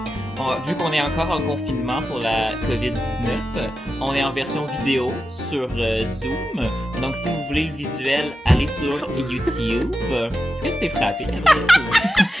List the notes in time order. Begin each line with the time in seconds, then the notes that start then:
Already playing: A1
0.06 A#3
0.15 G1 D3 F3 A#3 D4 G4
0.37 C4
0.45 D3 F3 A#3 D4 G4
0.67 D4
0.76 D3 F3 A#3 D4 F4 G4
0.98 D#4
1.06 F1 F3 C4 D#4 A4
1.37 G1 F3 C4 D#4 A4
1.68 A1 F3 C4 D#4 A4
1.89 D#4
1.99 A#1 D3 F3 A#3 D4 A4
2.21 F4
2.30 A1 D3 F3 A#3 D4 A4
2.49 D#4
2.61 G1 D3 F3 A#3 D4 A4
2.92 F1 F3 C4 D#4 A4
3.22 F3 A3 C4 D#4 A4
3.53 F3 C4 D#4 A4
3.76 D#4
3.85 A#1 D3 F3 A#3 D4 G4
4.06 F4
4.15 D3 F3 A#3 D4 G4
4.46 D3 F3 A#3 D4 G4
4.68 C4
4.77 F2 D3 F3 A#3 D4 G4
5.08 D3 F3 A#3 D4 G4
5.38 D3 F3 A#3 D4 G4
5.69 F#1 F#3 A#3 C#4 D#4 F#4 A#4
5.99 F#3 A#3 C#4 D#4 F#4 A#4
6.22 A#4
6.30 F#3 A#3 C#4 D#4 F#4 A#4
6.61 A#1 D3 F3 G#3 A#3 D4 F4 G#4 A#4 C5
6.93 D3 F3 G#3 A#3 D4 F4 G#4 A#4
6.97 D5
7.23 D3 F3 G#3 A#3 D4 F4 G#4 A#4 F5
7.53 D#2 D#3 G3 A#3 D4 G4
7.83 D#3 G3 A#3 D4 G4
8.05 A#4
8.16 D#3 G3 A#3 D4 G4
8.45 F2 F3 C4 D#4 A4 C5
8.68 C5
8.76 D2 F3 C4 D#4 A4
8.97 F4
9.07 C2 F3 C4 D#4 G4 A4
9.26 F4
9.37 A#1 D3 F3 A#3 D4 A4
9.56 A#4
9.69 D3 F3 A#3 D4 A4
9.93 A#4
10.00 D3 F3 A#3 D4 A4
10.30 F1 F3 C4 D#4 A4 C5
10.62 F3 C4 D#4 A4 D5
10.93 F3 C4 D#4 A4 F5
11.23 A#1 D3 F3 A#3 D4 A4
11.54 D3 F3 A#3 D4 A4
11.76 A#4
11.85 D3 F3 A#3 D4 A4
12.16 F1 D3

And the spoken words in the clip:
On, vu qu'on est encore en confinement pour la COVID-19, euh, on est en version vidéo sur euh, Zoom. Donc, si vous voulez le visuel, allez sur YouTube. Est-ce que tu t'es frappé, Gabrielle?